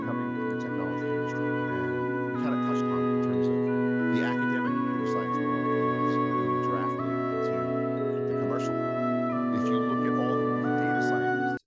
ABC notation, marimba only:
X:1
M:7/8
L:1/8
Q:1/4=90
K:Bdor
V:1 name="Marimba"
B, A D A D F C | B, G B, G B, E B, | C A D A D F C | C A C G C E B, |
B, A D A D F C |]